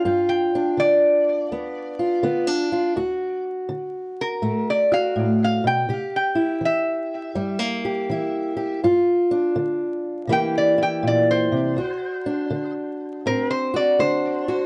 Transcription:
Already playing: D4 F5
0.05 G2 F4
0.29 G5
0.55 D4
0.77 D3 D5
1.51 D2 B3
1.99 F4
2.23 D3 B3
2.47 D4
2.72 F4
2.96 D2 F#4
3.69 D3
4.21 A#4
4.42 A2 A3
4.70 D5
4.92 F#4 F5
5.16 A2
5.44 F5
5.64 B2 G5
5.89 C3 G4
6.16 G5
6.35 E4
6.61 E3
6.65 E5
7.35 G2 G3
7.59 A#3
7.85 G4
8.10 E3 E4
8.57 G4
8.83 G2 F4
9.31 D4
9.56 D3
10.27 C3 E3 A#3 E4 G4
10.32 G5
10.58 D5
10.78 E4
10.83 G5
11.03 A#2
11.07 D5
11.31 C5
11.52 C3
11.77 D2 F#4
12.26 D4
12.50 D3
13.26 A2 C4 A#4
13.51 C5
13.74 F#4 D5
13.99 D3 D4 C5
14.48 F#4

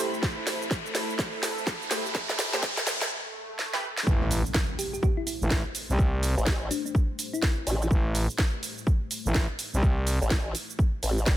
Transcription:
Already playing: A3 E4 G4 A4 C5 E5 B5, riser
0.00 A3 G4 C5
0.14 shaker
0.23 A4, kick, snare, shaker
0.47 snare, open hi-hat, shaker
0.62 shaker
0.71 kick, snare, shaker
0.86 shaker
0.95 snare, open hi-hat, shaker
1.10 shaker
1.19 kick, snare, shaker
1.43 snare, open hi-hat, shaker
1.58 shaker
1.67 kick, snare, shaker
1.82 shaker
1.91 A3 G4 C5, snare, open hi-hat, shaker
2.06 shaker
2.15 kick, snare, shaker
2.29 snare
2.39 snare, open hi-hat, shaker
2.53 A3 G4 C5, snare, shaker
2.63 kick, snare, shaker
2.77 snare, shaker
2.87 snare, open hi-hat, shaker
3.01 snare, shaker
3.11 swell
3.59 snare
3.73 A3 G4 B4, snare
3.97 snare
4.07 A1 A3 E4 G4 C5, kick, impact, shaker
4.31 open hi-hat, shaker
4.46 shaker
4.54 kick, snare, shaker
4.79 G4, open hi-hat, shaker
4.93 G4, shaker
5.03 G4, kick, shaker
5.17 E4
5.27 E4, open hi-hat, shaker
5.41 A1, shaker
5.50 kick, snare, shaker
5.75 open hi-hat, shaker
5.89 C2, shaker
5.99 kick, shaker
6.23 open hi-hat, shaker
6.37 A1, shaker
6.46 kick, snare, shaker
6.71 D4, open hi-hat, shaker
6.86 D4, shaker
6.95 kick, shaker
7.19 open hi-hat, shaker
7.33 E4, shaker
7.42 kick, snare, shaker
7.67 A1, open hi-hat, shaker
7.82 shaker
7.91 A1, kick, shaker
8.15 open hi-hat, shaker
8.30 shaker
8.38 kick, snare, shaker
8.63 open hi-hat, shaker
8.78 shaker
8.87 kick, shaker
9.11 open hi-hat, shaker
9.25 A1, shaker
9.34 kick, snare, shaker
9.59 open hi-hat, shaker
9.73 C2, shaker
9.83 kick, shaker
10.07 open hi-hat, shaker
10.21 A1, shaker
10.30 kick, snare, shaker
10.55 open hi-hat, shaker
10.70 shaker
10.79 kick, shaker
11.03 A1, open hi-hat, shaker
11.18 shaker
11.26 G1, kick, snare, open hi-hat, shaker

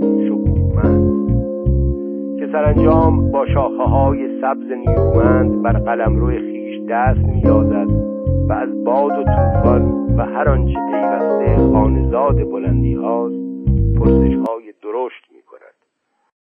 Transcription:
Already playing: C#4 D#4 C5
0.00 G#3 C#4 D#4 A#4
0.46 F1
0.56 F1
0.73 G1
0.83 G#3 C#4 F4 C5
1.28 A#1
1.66 C2
2.66 G#1
2.76 F1 A#3 C#4 E4 C5
2.93 G1
3.04 F1
3.49 E1
3.86 E1
4.86 G1 A#4 E5
4.96 F1 G4 C#5
5.14 G1 E4 A#4
5.23 F1 G#3 D#4 F4 C5
5.69 A#1
6.06 C2
7.06 G#1
7.16 F1
7.34 G1
7.43 F1 G#3 C#4 D#4 C5
7.89 G#1
8.26 F1
9.10 C5 F5
9.26 F1 D#5 G#5
9.37 F1 C#5 G5
9.54 G1 C5 F5
9.64 F1 G#3 C#4 F4 C5
10.09 A#1
10.47 C2
10.75 F5 A#5
10.93 D#5 G#5
11.03 C5 F5
11.20 A#4 D#5
11.30 G#4 C#5
11.47 G#1 G4 C5
11.56 C2 G3 C4 E4 A#4
11.74 A#1
11.84 C2
12.29 A#1
12.67 A#1
13.67 C2
13.77 G#1
13.94 A#1
14.04 C2 G3 C4 E4 A#4

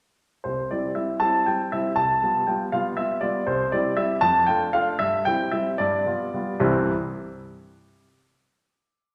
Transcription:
0.44 C2 C5
0.71 G3 C4 E4 D5
0.95 G3 C4 E4 E5
1.20 G3 C4 E4 A5
1.46 G3 C4 E4 G5
1.72 G3 C4 E4 E5
1.96 C2 A5
2.23 G3 B3 F4
2.47 G3 B3 F4 G5
2.72 G3 B3 F4 F5
2.97 G3 B3 F4 E5
3.21 G3 B3 F4 D5
3.47 C2 C5
3.72 G3 C4 E4 D5
3.97 G3 C4 E4 E5
4.21 F2 A5
4.47 A3 D4 F4 G5
4.73 A3 D4 F4 F5
4.99 G2 E5
5.25 G3 C4 E4 G5
5.51 G3 C4 E4 E5
5.78 G2 D5
6.06 G3 B3 F4
6.34 G3 B3 F4
6.60 C2 G2 E3 G3 C4 E4 C5

